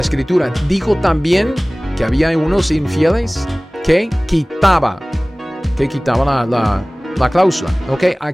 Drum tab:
CP |----x-------x---|----x------x----|----------------|----------------|
SD |----o-------o---|----o-----------|o---o---o---o---|o---o---o---o---|
BD |o---o---o---o---|o---o---o-------|o---o---o---o---|o---o---o---o---|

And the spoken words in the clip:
escritura. Dijo también que había unos infieles que quitaba, que quitaba la, la cláusula. ¿Ok? ¿A